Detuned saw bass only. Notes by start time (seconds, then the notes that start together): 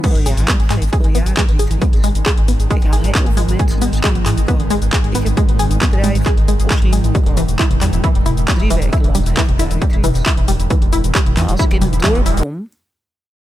0.15 G#1
0.26 G#1
0.37 G#1
0.60 G#1
0.70 G#2
0.82 G#1
1.04 G#1
1.15 G#1
1.26 G#1
1.49 G#1
1.59 G#1
1.71 G#1
1.93 G#1
2.04 G#1
2.15 G#1
2.37 G#1
2.48 G#1
2.60 G#1
2.82 G#1
2.93 G#1
3.04 G#1
3.26 G#1
3.37 G#1
3.48 G#1
3.71 G#1
3.81 G#1
3.93 G#1
4.15 G#1
4.26 G#2
4.37 G#1
4.60 G#1
4.70 G#1
4.82 G#1
5.04 G#1
5.15 G#1
5.26 G#1
5.48 G#1
5.59 G#1
5.71 G#1
5.93 G#1
6.04 G#1
6.15 G#1
6.37 G#1
6.48 G#1
6.60 G#1
6.82 G#1
6.93 G#1
7.04 G#1
7.26 E1
7.37 E1
7.48 E1
7.71 E1
7.81 E2
7.93 E1
8.15 E1
8.26 E1
8.37 E1
8.60 E1
8.70 E1
8.82 E1
9.04 E1
9.15 E1
9.26 E1
9.48 E1
9.59 E1
9.71 E1
9.93 E1
10.04 E1
10.15 E1
10.37 E1
10.48 E1
10.60 E1
10.82 E1
10.93 E1
11.04 E1
11.26 E1
11.37 E2
11.48 E1
11.71 E1
11.82 E1
11.93 E1
12.15 E1
12.26 E1
12.37 E1